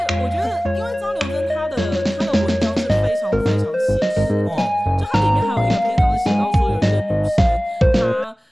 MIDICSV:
0, 0, Header, 1, 5, 480
1, 0, Start_track
1, 0, Tempo, 560748
1, 559, Time_signature, 4, 2, 24, 8
1, 7055, End_track
2, 0, Start_track
2, 0, Title_t, "Soft synth lead"
2, 0, Program_c, 0, 80
2, 0, Note_on_c, 0, 77, 109
2, 564, Note_on_c, 0, 73, 96
2, 576, Note_off_c, 0, 77, 0
2, 799, Note_off_c, 0, 73, 0
2, 804, Note_on_c, 0, 73, 95
2, 1285, Note_on_c, 0, 75, 84
2, 1297, Note_off_c, 0, 73, 0
2, 1524, Note_on_c, 0, 73, 79
2, 1537, Note_off_c, 0, 75, 0
2, 1995, Note_off_c, 0, 73, 0
2, 2000, Note_on_c, 0, 73, 100
2, 2480, Note_on_c, 0, 75, 110
2, 2493, Note_off_c, 0, 73, 0
2, 2848, Note_on_c, 0, 70, 97
2, 2861, Note_off_c, 0, 75, 0
2, 3201, Note_on_c, 0, 72, 93
2, 3214, Note_off_c, 0, 70, 0
2, 3435, Note_off_c, 0, 72, 0
2, 3440, Note_on_c, 0, 75, 103
2, 3920, Note_on_c, 0, 80, 107
2, 3933, Note_off_c, 0, 75, 0
2, 4401, Note_on_c, 0, 82, 119
2, 4413, Note_off_c, 0, 80, 0
2, 4768, Note_on_c, 0, 77, 112
2, 4781, Note_off_c, 0, 82, 0
2, 5121, Note_on_c, 0, 78, 97
2, 5134, Note_off_c, 0, 77, 0
2, 5357, Note_off_c, 0, 78, 0
2, 5362, Note_on_c, 0, 80, 112
2, 5842, Note_on_c, 0, 75, 100
2, 5855, Note_off_c, 0, 80, 0
2, 6321, Note_on_c, 0, 77, 113
2, 6333, Note_off_c, 0, 75, 0
2, 6684, Note_off_c, 0, 77, 0
2, 6689, Note_on_c, 0, 72, 104
2, 7053, Note_off_c, 0, 72, 0
2, 7055, End_track
3, 0, Start_track
3, 0, Title_t, "Synth pluck"
3, 0, Program_c, 1, 84
3, 77, Note_on_c, 1, 41, 86
3, 79, Note_on_c, 1, 56, 78
3, 80, Note_on_c, 1, 65, 82
3, 81, Note_on_c, 1, 73, 98
3, 453, Note_off_c, 1, 41, 0
3, 454, Note_off_c, 1, 56, 0
3, 454, Note_off_c, 1, 65, 0
3, 455, Note_off_c, 1, 73, 0
3, 555, Note_on_c, 1, 41, 71
3, 557, Note_on_c, 1, 56, 64
3, 559, Note_on_c, 1, 65, 66
3, 560, Note_on_c, 1, 73, 78
3, 932, Note_off_c, 1, 41, 0
3, 933, Note_off_c, 1, 56, 0
3, 934, Note_off_c, 1, 65, 0
3, 934, Note_off_c, 1, 73, 0
3, 1036, Note_on_c, 1, 41, 77
3, 1038, Note_on_c, 1, 56, 70
3, 1038, Note_on_c, 1, 65, 68
3, 1040, Note_on_c, 1, 73, 79
3, 1412, Note_off_c, 1, 41, 0
3, 1413, Note_off_c, 1, 56, 0
3, 1414, Note_off_c, 1, 65, 0
3, 1414, Note_off_c, 1, 73, 0
3, 1516, Note_on_c, 1, 41, 86
3, 1517, Note_on_c, 1, 56, 79
3, 1519, Note_on_c, 1, 65, 76
3, 1521, Note_on_c, 1, 73, 94
3, 1892, Note_off_c, 1, 41, 0
3, 1893, Note_off_c, 1, 56, 0
3, 1894, Note_off_c, 1, 65, 0
3, 1895, Note_off_c, 1, 73, 0
3, 1997, Note_on_c, 1, 41, 89
3, 1999, Note_on_c, 1, 56, 82
3, 2000, Note_on_c, 1, 65, 80
3, 2001, Note_on_c, 1, 70, 97
3, 2373, Note_off_c, 1, 41, 0
3, 2374, Note_off_c, 1, 56, 0
3, 2374, Note_off_c, 1, 65, 0
3, 2375, Note_off_c, 1, 70, 0
3, 2843, Note_on_c, 1, 56, 77
3, 2846, Note_on_c, 1, 60, 68
3, 2847, Note_on_c, 1, 70, 83
3, 3392, Note_off_c, 1, 56, 0
3, 3394, Note_off_c, 1, 60, 0
3, 3395, Note_off_c, 1, 70, 0
3, 3562, Note_on_c, 1, 56, 72
3, 3565, Note_on_c, 1, 60, 68
3, 3567, Note_on_c, 1, 70, 83
3, 4300, Note_off_c, 1, 56, 0
3, 4301, Note_off_c, 1, 60, 0
3, 4302, Note_off_c, 1, 70, 0
3, 4635, Note_on_c, 1, 56, 73
3, 4637, Note_on_c, 1, 60, 64
3, 4640, Note_on_c, 1, 70, 78
3, 4824, Note_off_c, 1, 56, 0
3, 4826, Note_off_c, 1, 60, 0
3, 4827, Note_off_c, 1, 70, 0
3, 4876, Note_on_c, 1, 56, 72
3, 4878, Note_on_c, 1, 60, 65
3, 4880, Note_on_c, 1, 70, 79
3, 4975, Note_off_c, 1, 56, 0
3, 4976, Note_off_c, 1, 60, 0
3, 4977, Note_off_c, 1, 70, 0
3, 5002, Note_on_c, 1, 56, 71
3, 5004, Note_on_c, 1, 60, 69
3, 5006, Note_on_c, 1, 70, 80
3, 5278, Note_off_c, 1, 56, 0
3, 5279, Note_off_c, 1, 60, 0
3, 5280, Note_off_c, 1, 70, 0
3, 5355, Note_on_c, 1, 56, 81
3, 5357, Note_on_c, 1, 60, 75
3, 5359, Note_on_c, 1, 68, 88
3, 5544, Note_off_c, 1, 56, 0
3, 5545, Note_off_c, 1, 60, 0
3, 5546, Note_off_c, 1, 68, 0
3, 5595, Note_on_c, 1, 56, 75
3, 5597, Note_on_c, 1, 60, 69
3, 5600, Note_on_c, 1, 70, 83
3, 6317, Note_off_c, 1, 56, 0
3, 6318, Note_off_c, 1, 60, 0
3, 6319, Note_off_c, 1, 70, 0
3, 6684, Note_on_c, 1, 56, 80
3, 6686, Note_on_c, 1, 61, 74
3, 6688, Note_on_c, 1, 70, 87
3, 7055, Note_off_c, 1, 56, 0
3, 7055, Note_off_c, 1, 61, 0
3, 7055, Note_off_c, 1, 70, 0
3, 7055, End_track
4, 0, Start_track
4, 0, Title_t, "Analog synth bass"
4, 0, Program_c, 2, 38
4, 2479, Note_on_c, 2, 32, 101
4, 2630, Note_off_c, 2, 32, 0
4, 2845, Note_on_c, 2, 32, 89
4, 2917, Note_off_c, 2, 32, 0
4, 2958, Note_on_c, 2, 44, 98
4, 3110, Note_off_c, 2, 44, 0
4, 3325, Note_on_c, 2, 32, 88
4, 3397, Note_off_c, 2, 32, 0
4, 3566, Note_on_c, 2, 32, 98
4, 3638, Note_off_c, 2, 32, 0
4, 3679, Note_on_c, 2, 44, 105
4, 3831, Note_off_c, 2, 44, 0
4, 4158, Note_on_c, 2, 30, 90
4, 4310, Note_off_c, 2, 30, 0
4, 4397, Note_on_c, 2, 32, 111
4, 4630, Note_off_c, 2, 32, 0
4, 4764, Note_on_c, 2, 34, 85
4, 4917, Note_off_c, 2, 34, 0
4, 5117, Note_on_c, 2, 32, 89
4, 5270, Note_off_c, 2, 32, 0
4, 5357, Note_on_c, 2, 44, 100
4, 5509, Note_off_c, 2, 44, 0
4, 5724, Note_on_c, 2, 32, 88
4, 5796, Note_off_c, 2, 32, 0
4, 5837, Note_on_c, 2, 32, 93
4, 5989, Note_off_c, 2, 32, 0
4, 6077, Note_on_c, 2, 32, 96
4, 6230, Note_off_c, 2, 32, 0
4, 6317, Note_on_c, 2, 34, 106
4, 6470, Note_off_c, 2, 34, 0
4, 6687, Note_on_c, 2, 34, 95
4, 6758, Note_off_c, 2, 34, 0
4, 6797, Note_on_c, 2, 46, 91
4, 6949, Note_off_c, 2, 46, 0
4, 7055, End_track
5, 0, Start_track
5, 0, Title_t, "Drums"
5, 76, Note_on_c, 9, 26, 109
5, 161, Note_off_c, 9, 26, 0
5, 1036, Note_on_c, 9, 26, 105
5, 1122, Note_off_c, 9, 26, 0
5, 1519, Note_on_c, 9, 38, 53
5, 1605, Note_off_c, 9, 38, 0
5, 1646, Note_on_c, 9, 38, 48
5, 1732, Note_off_c, 9, 38, 0
5, 1759, Note_on_c, 9, 38, 68
5, 1845, Note_off_c, 9, 38, 0
5, 1886, Note_on_c, 9, 38, 64
5, 1972, Note_off_c, 9, 38, 0
5, 1999, Note_on_c, 9, 38, 78
5, 2085, Note_off_c, 9, 38, 0
5, 2126, Note_on_c, 9, 38, 72
5, 2212, Note_off_c, 9, 38, 0
5, 2239, Note_on_c, 9, 38, 91
5, 2325, Note_off_c, 9, 38, 0
5, 2367, Note_on_c, 9, 38, 83
5, 2453, Note_off_c, 9, 38, 0
5, 2479, Note_on_c, 9, 38, 49
5, 2565, Note_off_c, 9, 38, 0
5, 2960, Note_on_c, 9, 38, 53
5, 3045, Note_off_c, 9, 38, 0
5, 3440, Note_on_c, 9, 38, 55
5, 3525, Note_off_c, 9, 38, 0
5, 3919, Note_on_c, 9, 38, 55
5, 4005, Note_off_c, 9, 38, 0
5, 4399, Note_on_c, 9, 38, 59
5, 4485, Note_off_c, 9, 38, 0
5, 4880, Note_on_c, 9, 38, 65
5, 4965, Note_off_c, 9, 38, 0
5, 5118, Note_on_c, 9, 36, 95
5, 5203, Note_off_c, 9, 36, 0
5, 5359, Note_on_c, 9, 38, 61
5, 5445, Note_off_c, 9, 38, 0
5, 5598, Note_on_c, 9, 36, 90
5, 5684, Note_off_c, 9, 36, 0
5, 5839, Note_on_c, 9, 38, 68
5, 5925, Note_off_c, 9, 38, 0
5, 6318, Note_on_c, 9, 36, 111
5, 6318, Note_on_c, 9, 38, 69
5, 6404, Note_off_c, 9, 36, 0
5, 6404, Note_off_c, 9, 38, 0
5, 6686, Note_on_c, 9, 36, 88
5, 6772, Note_off_c, 9, 36, 0
5, 6798, Note_on_c, 9, 38, 75
5, 6884, Note_off_c, 9, 38, 0
5, 7055, End_track
0, 0, End_of_file